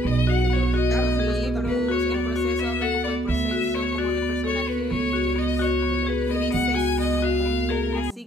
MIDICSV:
0, 0, Header, 1, 4, 480
1, 0, Start_track
1, 0, Tempo, 463679
1, 46, Time_signature, 7, 3, 24, 8
1, 8390, End_track
2, 0, Start_track
2, 0, Title_t, "Violin"
2, 0, Program_c, 0, 40
2, 69, Note_on_c, 0, 75, 79
2, 303, Note_on_c, 0, 78, 79
2, 318, Note_off_c, 0, 75, 0
2, 545, Note_on_c, 0, 73, 74
2, 561, Note_off_c, 0, 78, 0
2, 766, Note_off_c, 0, 73, 0
2, 772, Note_on_c, 0, 75, 79
2, 1446, Note_off_c, 0, 75, 0
2, 1731, Note_on_c, 0, 71, 76
2, 1975, Note_on_c, 0, 73, 72
2, 1991, Note_off_c, 0, 71, 0
2, 2215, Note_on_c, 0, 74, 65
2, 2231, Note_off_c, 0, 73, 0
2, 2443, Note_on_c, 0, 73, 75
2, 2458, Note_off_c, 0, 74, 0
2, 2679, Note_on_c, 0, 76, 73
2, 2695, Note_off_c, 0, 73, 0
2, 2916, Note_on_c, 0, 78, 82
2, 2931, Note_off_c, 0, 76, 0
2, 3138, Note_off_c, 0, 78, 0
2, 3144, Note_on_c, 0, 74, 72
2, 3257, Note_off_c, 0, 74, 0
2, 3399, Note_on_c, 0, 76, 80
2, 3877, Note_on_c, 0, 73, 68
2, 3893, Note_off_c, 0, 76, 0
2, 4122, Note_on_c, 0, 74, 80
2, 4138, Note_off_c, 0, 73, 0
2, 4603, Note_off_c, 0, 74, 0
2, 4614, Note_on_c, 0, 73, 74
2, 4843, Note_on_c, 0, 71, 67
2, 4858, Note_off_c, 0, 73, 0
2, 5079, Note_off_c, 0, 71, 0
2, 5086, Note_on_c, 0, 73, 76
2, 5568, Note_on_c, 0, 75, 71
2, 5584, Note_off_c, 0, 73, 0
2, 5810, Note_on_c, 0, 73, 76
2, 5826, Note_off_c, 0, 75, 0
2, 6294, Note_on_c, 0, 71, 77
2, 6310, Note_off_c, 0, 73, 0
2, 6525, Note_on_c, 0, 75, 86
2, 6541, Note_off_c, 0, 71, 0
2, 6746, Note_off_c, 0, 75, 0
2, 6753, Note_on_c, 0, 78, 82
2, 6989, Note_on_c, 0, 80, 85
2, 7005, Note_off_c, 0, 78, 0
2, 7228, Note_off_c, 0, 80, 0
2, 7234, Note_on_c, 0, 75, 74
2, 7491, Note_on_c, 0, 77, 82
2, 7507, Note_off_c, 0, 75, 0
2, 7971, Note_on_c, 0, 70, 81
2, 7987, Note_off_c, 0, 77, 0
2, 8223, Note_on_c, 0, 68, 84
2, 8238, Note_off_c, 0, 70, 0
2, 8390, Note_off_c, 0, 68, 0
2, 8390, End_track
3, 0, Start_track
3, 0, Title_t, "Marimba"
3, 0, Program_c, 1, 12
3, 43, Note_on_c, 1, 59, 62
3, 221, Note_off_c, 1, 59, 0
3, 281, Note_on_c, 1, 66, 65
3, 460, Note_off_c, 1, 66, 0
3, 516, Note_on_c, 1, 59, 66
3, 697, Note_off_c, 1, 59, 0
3, 766, Note_on_c, 1, 66, 70
3, 943, Note_off_c, 1, 66, 0
3, 998, Note_on_c, 1, 59, 61
3, 1178, Note_off_c, 1, 59, 0
3, 1237, Note_on_c, 1, 68, 64
3, 1417, Note_off_c, 1, 68, 0
3, 1484, Note_on_c, 1, 59, 57
3, 1661, Note_off_c, 1, 59, 0
3, 1707, Note_on_c, 1, 59, 65
3, 1891, Note_off_c, 1, 59, 0
3, 1951, Note_on_c, 1, 66, 74
3, 2133, Note_off_c, 1, 66, 0
3, 2195, Note_on_c, 1, 59, 62
3, 2376, Note_off_c, 1, 59, 0
3, 2439, Note_on_c, 1, 66, 67
3, 2619, Note_off_c, 1, 66, 0
3, 2686, Note_on_c, 1, 59, 58
3, 2863, Note_off_c, 1, 59, 0
3, 2919, Note_on_c, 1, 69, 68
3, 3099, Note_off_c, 1, 69, 0
3, 3159, Note_on_c, 1, 59, 61
3, 3338, Note_off_c, 1, 59, 0
3, 3390, Note_on_c, 1, 59, 66
3, 3573, Note_off_c, 1, 59, 0
3, 3636, Note_on_c, 1, 66, 65
3, 3817, Note_off_c, 1, 66, 0
3, 3877, Note_on_c, 1, 59, 62
3, 4057, Note_off_c, 1, 59, 0
3, 4123, Note_on_c, 1, 66, 67
3, 4301, Note_off_c, 1, 66, 0
3, 4371, Note_on_c, 1, 59, 58
3, 4546, Note_off_c, 1, 59, 0
3, 4596, Note_on_c, 1, 69, 66
3, 4776, Note_off_c, 1, 69, 0
3, 4841, Note_on_c, 1, 59, 57
3, 5019, Note_off_c, 1, 59, 0
3, 5078, Note_on_c, 1, 59, 64
3, 5258, Note_off_c, 1, 59, 0
3, 5312, Note_on_c, 1, 66, 64
3, 5494, Note_off_c, 1, 66, 0
3, 5546, Note_on_c, 1, 59, 69
3, 5730, Note_off_c, 1, 59, 0
3, 5790, Note_on_c, 1, 66, 72
3, 5973, Note_off_c, 1, 66, 0
3, 6029, Note_on_c, 1, 59, 62
3, 6212, Note_off_c, 1, 59, 0
3, 6279, Note_on_c, 1, 68, 60
3, 6459, Note_off_c, 1, 68, 0
3, 6518, Note_on_c, 1, 59, 61
3, 6698, Note_off_c, 1, 59, 0
3, 6737, Note_on_c, 1, 59, 68
3, 6925, Note_off_c, 1, 59, 0
3, 6981, Note_on_c, 1, 66, 69
3, 7168, Note_off_c, 1, 66, 0
3, 7226, Note_on_c, 1, 59, 62
3, 7410, Note_off_c, 1, 59, 0
3, 7478, Note_on_c, 1, 66, 74
3, 7658, Note_off_c, 1, 66, 0
3, 7719, Note_on_c, 1, 59, 61
3, 7899, Note_off_c, 1, 59, 0
3, 7960, Note_on_c, 1, 68, 62
3, 8139, Note_off_c, 1, 68, 0
3, 8205, Note_on_c, 1, 59, 66
3, 8382, Note_off_c, 1, 59, 0
3, 8390, End_track
4, 0, Start_track
4, 0, Title_t, "Upright bass"
4, 0, Program_c, 2, 32
4, 51, Note_on_c, 2, 35, 70
4, 1693, Note_off_c, 2, 35, 0
4, 1720, Note_on_c, 2, 38, 66
4, 3368, Note_off_c, 2, 38, 0
4, 3402, Note_on_c, 2, 38, 74
4, 5049, Note_off_c, 2, 38, 0
4, 5088, Note_on_c, 2, 37, 70
4, 6733, Note_off_c, 2, 37, 0
4, 6773, Note_on_c, 2, 37, 70
4, 8390, Note_off_c, 2, 37, 0
4, 8390, End_track
0, 0, End_of_file